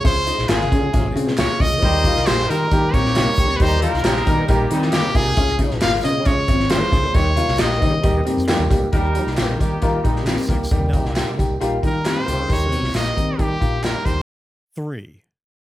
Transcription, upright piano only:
X:1
M:4/4
L:1/8
Q:1/4=135
K:Ebmix
V:1 name="Upright piano"
[A,DFA] [A,DFA] [A,DFB] [A,DFA] [A,DFA] [A,DFA] [A,DFA] [A,DFA] | [G,B,EG] [G,B,EB] [G,B,EG] [G,B,EG] [G,B,EG] [B,E] [G,B,EG] [G,B,EG] | [G,B,EG] [G,B,EG] [G,B,EG] [G,B,EG] [G,B,EG] [G,B,EG] [G,B,EG] [G,B,EF] | [A,DFA] [A,DFA] [A,DFB] [A,DFA] [A,DFA] [A,DFA] [A,DFA] [A,DFA] |
[G,B,EG] [G,B,EF] [G,B,EG] [G,B,EG] [G,B,EG] [G,B,EG] [G,B,EG] [G,B,EG] | [G,B,EG] [G,B,EG] [G,B,EG] [G,B,EB] [G,B,EB] [G,B,EG] [G,B,EG] [G,B,EG] | [G,B,EG] [G,B,EG] [G,B,EG] [G,B,EG] [G,B,EG] [G,B,EG] [G,B,EG] [G,B,EG] | [G,B,EG] [G,B,EB] [G,B,EG] [G,B,EG] [G,B,EG] [G,B,EG] [G,B,EG] [G,B,EG] |]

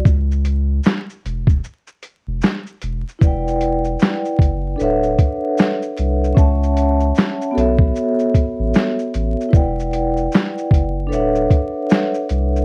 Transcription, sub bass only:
X:1
M:4/4
L:1/16
Q:"Swing 16ths" 1/4=76
K:Edor
V:1 name="Sub bass" clef=bass
C,,4 z2 E,,,2 z3 E,,, z2 E,,, z | E,,,4 z2 F,,,2 D,,,2 z4 =C,,2 | C,,4 z2 B,,,2 z3 A,,, z2 A,,, z | E,,,4 z2 F,,,2 D,,,2 z4 =C,,2 |]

